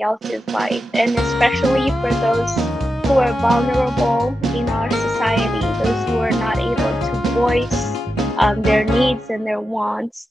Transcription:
0.24 snare
0.48 snare
0.59 snare
0.71 snare
0.94 snare
1.06 snare
1.17 C#2 C#3 C#4 F4 G#4 A#4, kick, snare, crash
1.41 closed hi-hat
1.53 F2
1.63 C#2 F3 C#4 F4 G#4, snare, closed hi-hat
1.87 C#2 F4, kick, closed hi-hat
2.10 C#3 C#4 F4 G#4, kick, snare, closed hi-hat
2.34 G#1, closed hi-hat
2.56 D#2 F3 C#4 D#4 F4 G#4 A#4, snare, closed hi-hat
2.80 C2, kick, closed hi-hat
3.04 C#2 C#3 C#4 F4 A#4, kick, snare, closed hi-hat
3.27 closed hi-hat
3.39 F2, closed hi-hat
3.49 C#2 F3 C#4 F4 G#4, snare, closed hi-hat
3.74 C#2, kick, closed hi-hat
3.86 snare
3.96 C#3 C#4 F4 A#4, kick, snare, closed hi-hat
4.20 G#1, closed hi-hat
4.43 C#2 F3 C#4 F4 G#4, snare, closed hi-hat
4.67 G#1 G#2 C4 D#4 G#4, kick, closed hi-hat
4.90 G#4 A#4, snare, closed hi-hat
5.14 F4, closed hi-hat
5.26 G#1, closed hi-hat
5.36 C2 G#3 C4 D#4 F4 G#4, snare, closed hi-hat
5.61 G#1 D#4 F4, kick, closed hi-hat
5.73 snare
5.83 G#2 C4 D#4 F#4 G#4, kick, snare, closed hi-hat
6.07 D#2 F4, closed hi-hat
6.30 C2 G#3 C4 D#4 F4 G#4, snare, closed hi-hat
6.54 C2, kick, closed hi-hat
6.76 C#2 C#3 F3 C#4 D#4 F4 G#4, kick, snare, closed hi-hat
7.01 F4, kick, closed hi-hat
7.12 C2, closed hi-hat
7.24 C#2 G#3 C#4 F4 G#4 A#4, snare, closed hi-hat
7.47 G#1 D#4, kick, closed hi-hat
7.61 snare
7.71 G#1 C#4 F4 G#4, kick, snare, closed hi-hat
7.83 G#2
7.95 F4, closed hi-hat
8.07 G#1
8.17 C#2 G#3 C#4 D#4 F4 G#4, snare, closed hi-hat
8.41 C2 C#4, kick, closed hi-hat
8.64 C#2 F3 G#3 C#4 F4 G#4, kick, snare
8.87 C#2 F3 G#3 C#4 F4 G#4, kick, crash

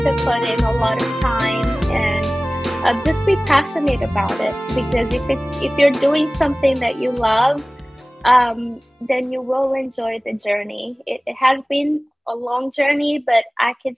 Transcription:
Already playing: D2 C3 F3 A#3 C4 D4 F4 G4 A#4 A#5
0.18 closed hi-hat
0.41 snare
0.58 C2, kick, closed hi-hat
0.81 C3 C5
0.99 C5 C6, snare, closed hi-hat
1.22 kick
1.39 C3 C4 D4 F4 C5 E5, closed hi-hat
1.63 kick, snare
1.76 C#5
1.81 F1 F3 A3 C4 E4 G4 A4 D5 A5, kick, closed hi-hat
2.23 A5, closed hi-hat
2.44 C5
2.51 C6
2.64 snare, closed hi-hat
2.74 D6
3.04 G1 A4, kick, closed hi-hat
3.45 G4, closed hi-hat
3.87 F1 F4 F5, kick, closed hi-hat
4.10 F2
4.28 A4, snare, closed hi-hat
4.52 muted fingered electric bass stroke
4.68 D2 F3 C4 E4 G4 A4, closed hi-hat
4.92 kick
5.10 D2 D3 C4 D4 E4 F4 A4 C5 A5, kick, closed hi-hat
5.34 D5
5.52 closed hi-hat
5.93 C5, snare, closed hi-hat
6.34 E2, kick, closed hi-hat
6.75 G4 A4 G5, closed hi-hat
7.16 D2 A4, kick, closed hi-hat
7.39 D3
7.56 D2 D3 F#3 D4 E4 F#4 C5 F#5, snare, closed hi-hat
7.79 D2, kick
7.97 D3 D4 E4 F#4 C5, closed hi-hat
8.21 C#2, kick
8.38 D2 D3 A3 B3 D4 F4 G4 A4 B4 F5, kick, closed hi-hat
8.81 closed hi-hat
9.04 A4
9.23 snare, closed hi-hat
9.63 E2 D3 F3 B3 F4, kick, closed hi-hat
10.02 F2 C3 F3 A3 C4 E4 G4 E5, kick, snare
10.06 A4
10.28 snare
10.46 G2 C3 E3 A3 E4
10.68 F3, high tom
10.86 C3 E3 A3 E4, muted fingered electric bass stroke, mid tom
11.10 F2
11.26 F3 C4 E4 G4 A4, floor tom
11.50 E2, floor tom

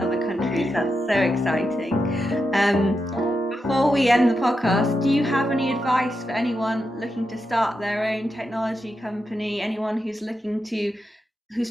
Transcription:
0.01 A#3 D#4 F4
0.39 C2
0.76 A#3 D#4 F4
1.14 C2 C3
1.52 A#3 C4 D#4
1.91 F#1 A#2
2.31 A#3 C4 D#4
2.73 F2
3.17 A#3 D#4 F4
3.64 C2
4.14 A#3 D#4 F4
4.63 A#2 F3
4.71 G#3 C#4
5.25 F4
5.33 A#4
5.41 C#5
5.50 F5
5.60 A#5
5.71 C#6
5.82 F6

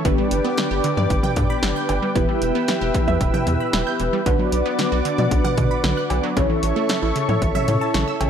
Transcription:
0.05 G1 D3 B3 D4 G4 B4 D5 G5 D6, kick, closed hi-hat
0.18 G3
0.31 G1, closed hi-hat
0.45 B3
0.58 D3, snare, closed hi-hat
0.71 G1 G4
0.84 D3, closed hi-hat
0.97 G2 D5, mid tom
1.10 G1, kick, closed hi-hat
1.23 G5, mid tom
1.36 G2 D3, kick, closed hi-hat, mid tom
1.50 B5
1.63 G1 D3, snare, closed hi-hat
1.76 G6
1.89 G1 D3, closed hi-hat, cowbell
2.02 G3
2.15 E1 E3 B3 E4 G4 B4 E5 E6, kick, closed hi-hat
2.29 G3
2.42 E1, closed hi-hat
2.55 B3
2.68 E3, snare, closed hi-hat
2.81 E1 G4
2.94 E3, kick, closed hi-hat
3.08 E2 E5, mid tom
3.21 E1, kick, closed hi-hat
3.34 G5, mid tom
3.47 E2 E3, closed hi-hat, mid tom
3.60 B5
3.73 E1 E3, snare, closed hi-hat
3.87 G6
4.00 E1 E3, closed hi-hat
4.13 G3
4.26 B1 D3 B3 D4 F#4 B4 D5 F#5 D6, kick, closed hi-hat
4.39 F#3
4.52 B1, closed hi-hat
4.66 B3
4.79 D3, snare, closed hi-hat
4.92 B1 F#4
5.05 D3, closed hi-hat
5.18 B2 D5, mid tom
5.31 B1, kick, closed hi-hat
5.44 F#5, mid tom
5.58 B2 D3, kick, closed hi-hat, mid tom
5.71 B5
5.84 B1 D3, snare, closed hi-hat
5.97 F#6
6.10 B1 D3, closed hi-hat, cowbell
6.23 F#3
6.37 A1 C#3 C#4 E4 A4 C#5 E5 C#6, kick, closed hi-hat
6.50 E3
6.63 A1, closed hi-hat
6.76 A3
6.89 C#3, snare, closed hi-hat
7.02 A1 E4
7.16 C#3, closed hi-hat
7.29 A2 C#5, mid tom
7.42 A1, kick, closed hi-hat
7.55 E5, mid tom
7.68 A2 C#3, closed hi-hat, mid tom
7.81 A5
7.94 A1 C#3, snare, closed hi-hat
8.08 E6
8.21 A1 C#3, closed hi-hat, cowbell

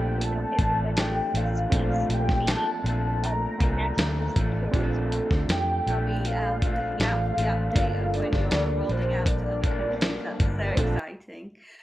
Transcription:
Already playing: A#1 A#2 F3 A3 C4 D4 F4 A4 G5
0.21 A5, closed hi-hat
0.58 A1 F3 A3 D4, kick, closed hi-hat
0.97 F3 A3 D4 G5, snare, closed hi-hat
1.34 A1 F3 A3 D4 F5, closed hi-hat
1.70 A#1 A#2 F3 A3 C4 D4 F4, kick, closed hi-hat
1.75 A3 F5
2.09 A#1, closed hi-hat
2.13 G5
2.29 kick, snare
2.47 A#2 F3 A3 D4, snare, closed hi-hat
2.51 A5
2.84 A#1 A#2 F3 A3 D4, closed hi-hat
3.24 A#5, closed hi-hat
3.60 C2 A#2 F3 A3 D4, kick, closed hi-hat
3.97 D2 A#2 F3 A3 D4, snare, closed hi-hat
4.36 A1 F3 A3 D4, kick, closed hi-hat
4.72 A#1 A#2 F3 A3 C4 D4 F4, kick, closed hi-hat
4.76 G4
4.83 A4
5.12 closed hi-hat
5.30 D2 F3 A3 D4, kick, snare
5.49 F2 G5, snare, closed hi-hat
5.86 A#1 A#2 F3 A3 D4, closed hi-hat
6.25 F5, closed hi-hat
6.62 F3 A3 D4, kick, closed hi-hat
7.00 A1 F5, snare, closed hi-hat
7.37 A1 F3 A3 D4, closed hi-hat
7.73 G1 G2 F3 A#3 D4 F4, kick, closed hi-hat
7.78 A4 F5
8.14 D5, closed hi-hat
8.32 G1 F3 A#3 D4, kick, snare
8.51 D2 D5, snare, closed hi-hat
8.88 A#1 G2 F3 A#3 D4 C5, closed hi-hat
9.26 D5, kick, closed hi-hat
9.64 G2 F3 A#3 D4, kick, closed hi-hat
10.01 snare, closed hi-hat
10.39 G1 G2 F3 A#3 D4, kick, closed hi-hat
10.75 A#1 A#2 F3 A3 C4 D4 F4, kick, closed hi-hat
10.80 A4

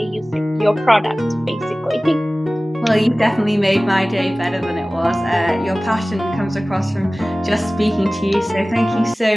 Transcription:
Already playing: A#2 D#3 F#4 A#4
0.33 D#3
0.60 G#4
0.76 F#4 C5
1.04 A4
1.18 A#2 A#4
1.47 C5
1.61 F#4 C#5
1.90 D#5
2.03 D#3 C#5
2.46 F#4 A#4
2.75 C#5
2.89 A#2
3.19 C#5
3.33 F#4
3.75 A#2 C#4 F4 G#4
4.18 C#4 G#4
4.47 G#4
4.61 F2 G#4
4.91 C4
5.03 A#2 F4
5.31 G#2 G#4
5.46 F#2 F#3 A#3 C#4 A#4
5.75 G#4
5.90 F#3 F#4
6.19 F4
6.33 C#3 E4
6.75 G#2
7.04 F#2
7.19 F2 A3 C4 D#4 F4
7.62 A3 F4
7.91 D#4
8.05 F2 C5
8.34 A#4
8.47 F#2 A4
8.75 A2 F4
8.91 A#2 A#3 C#4

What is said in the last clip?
used your product basically Well, you've definitely made my day better than it was. Uh, your passion comes across from just speaking to you. So thank you so